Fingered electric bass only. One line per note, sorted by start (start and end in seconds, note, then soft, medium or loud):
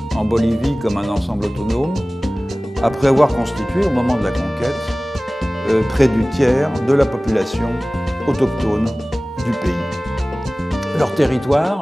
0.11 1.01 D#2 loud
1.17 1.28 F2 medium
1.30 1.86 C2 medium
1.97 2.19 F2 medium
2.23 3.12 G2 medium
3.30 3.63 A#1 medium
3.69 4.14 F2 medium
4.21 4.33 A#1 medium
4.35 5.25 D#2 medium
5.42 5.75 F2 medium
5.80 6.25 C2 medium
6.33 6.45 F2 medium
6.48 7.37 G2 medium
7.54 7.87 A#1 medium
7.94 8.39 F2 medium
8.46 8.58 A#1 medium
8.61 9.50 D#2 medium
9.66 9.99 F2 medium
10.06 10.50 C2 medium
10.59 10.70 F2 medium
10.71 11.61 G2 medium